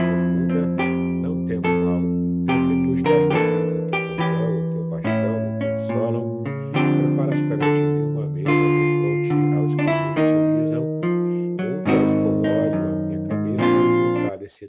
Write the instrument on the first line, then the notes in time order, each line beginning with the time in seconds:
hollow-body jazz guitar
Already playing: F2 F3 C4 E4
0.50 C4
0.78 F2 G4
1.64 F2 A4
2.48 C3 G4
3.04 D3 A#4
3.30 E3 A#3 D4 G4
3.35 A4
3.93 G4
4.18 E3 G4
5.04 A2 C#4 E4
5.61 C#4
5.89 A#2
6.46 C#3
6.74 D3 F3 C4 D4 G4
7.32 D4
7.61 D3 A4
8.46 D3 F4
9.30 D3
9.79 D4
9.88 E4
10.16 D#3 A#3 D#4
11.03 F3
11.59 F#3
11.85 G#2 D#3 C4 D#4 F#4
12.44 D#4
12.73 F#2
13.31 G#2
13.59 A#2 F3 C4 D4 F4
14.16 D4